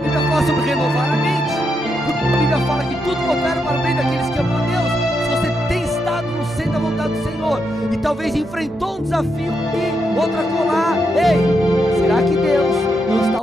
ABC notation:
X:1
M:3/4
L:1/16
Q:1/4=81
K:Dm
V:1 name="Violin section"
a2 b2 a4 g2 f2 | a2 g2 f4 a2 g2 | e8 d4 | d4 ^c4 z4 |
z2 a4 a4 a2 | g2 g4 g4 g2 |]
V:2 name="Violin section"
z12 | z12 | z12 | z12 |
z2 [ef]4 [ef]4 [ef]2 | [cf]2 [cf]4 [cf]4 [cf]2 |]
V:3 name="French horn section"
z12 | z12 | z12 | z12 |
E8 F E F G | A4 G6 z2 |]
V:4 name="Grand piano"
D,,2 F2 e2 A,2 e2 A,2 | C,,2 F2 f2 C2 f2 C2 | B,,,2 F2 d2 D2 d2 D2 | A,,,2 A2 e2 A,2 e2 A,2 |
(3D,,2 A,,2 A,2 (3A2 f2 A2 (3a2 A2 f2 | (3C,,2 G,,2 C2 (3F2 f2 c2 (3f2 c2 f2 |]
V:5 name="Viola section"
[F,E]2 [F,E]2 [F,E]2 [F,E]2 [F,E]2 [E,F,]2 | [F,F]2 [F,F]2 [F,F]2 [F,F]2 [F,F]2 [F,F]2 | [F,D]2 [F,D]2 [F,D]2 [F,D]2 [F,D]2 [F,D]2 | [A,E]2 [A,E]2 B2 A,2 G,2 A,2 |
z2 [E,D]4 [E,D]4 [E,D]2 | [F,F]2 [F,F]4 [F,F]4 [F,F]2 |]
V:6 name="Cello section" clef=bass
D,4 D,4 D,4 | C,4 C,4 C,4 | B,,4 B,,4 B,,4 | A,,4 A,,4 A,,4 |
z4 A,2 G,6 | F,2 F,6 G,2 A,2 |]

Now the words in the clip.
Bíblia fala sobre renovar a mente. Por isso que a Bíblia fala que tudo coopera para o bem daqueles que amam a Deus. Se você tem estado no centro da vontade do Senhor e talvez enfrentou um desafio outra colar, ei, Será que Deus não está